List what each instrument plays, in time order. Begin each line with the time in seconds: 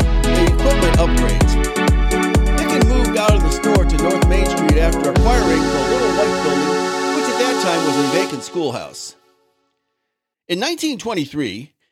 Already playing: sub bass E1, felt piano E3 G#3 B3 G#4, supersaw synth B3 E4 G#4, string section G#4 E5 B5, downlifter
0.00 kick, closed hi-hat
0.23 sub bass E1, felt piano E3 G#3 B3 G#4, supersaw synth B3 E4 G#4, closed hi-hat
0.35 closed hi-hat
0.47 felt piano E3 G#3 B3 G#4, kick, closed hi-hat
0.59 sub bass E1, supersaw synth B3 E4 C#5, closed hi-hat
0.71 closed hi-hat
0.82 sub bass E1, felt piano E3 G#3 B3 G#4, supersaw synth B3 E4 F#4, closed hi-hat
0.94 kick, closed hi-hat
1.05 sub bass E1, felt piano E3 G#3 B3 G#4, supersaw synth B3 E4 F#4
1.17 closed hi-hat
1.29 closed hi-hat
1.40 felt piano F#3 A3 D4 A4, supersaw synth D4 F#4 A4, string section A4 F#5 D6, kick, closed hi-hat
1.53 closed hi-hat
1.64 closed hi-hat
1.75 felt piano F#3 A3 D4 A4, supersaw synth D4 F#4 A4, closed hi-hat
1.88 kick, closed hi-hat
2.11 felt piano F#3 A3 D4 A4, supersaw synth D4 F#4 A4, closed hi-hat
2.23 closed hi-hat
2.34 felt piano F#3 A3 D4 A4, kick, closed hi-hat
2.46 supersaw synth D4 F#4 D5, closed hi-hat
2.58 closed hi-hat
2.69 felt piano F#3 A3 D4 A4, supersaw synth D4 F#4 A4, closed hi-hat
2.81 kick, closed hi-hat
2.93 felt piano F#3 A3 D4 A4, supersaw synth D4 F#4 A4
3.05 closed hi-hat
3.17 closed hi-hat
3.28 felt piano F3 G#3 C#4 G#4, supersaw synth C#4 F4 G#4, string section G#4 F5 C#6, kick, closed hi-hat
3.40 closed hi-hat
3.52 closed hi-hat
3.63 felt piano F3 G#3 C#4 G#4, supersaw synth C#4 F4 G#4, closed hi-hat
3.75 kick, closed hi-hat
3.98 felt piano F3 G#3 C#4 G#4, supersaw synth C#4 F4 G#4, closed hi-hat
4.10 closed hi-hat
4.22 felt piano F3 G#3 C#4 G#4, kick, closed hi-hat
4.34 supersaw synth C#4 F4 C#5, closed hi-hat
4.46 closed hi-hat
4.57 felt piano F3 G#3 C#4 G#4, closed hi-hat
4.69 supersaw synth C#4 F4 C#5, kick, closed hi-hat
4.80 felt piano F3 G#3 C#4 G#4
4.92 supersaw synth C#4 F4 B4, closed hi-hat
5.04 closed hi-hat
5.14 felt piano F#3 A3 C#4 A4, string section F#3 C#4 A4, supersaw synth C#4 F#4 A4, kick, impact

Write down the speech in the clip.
equipment upgrades. Hicken moved out of the store to North Main Street after acquiring the Little White Building, which at that time was a vacant schoolhouse. In 1923,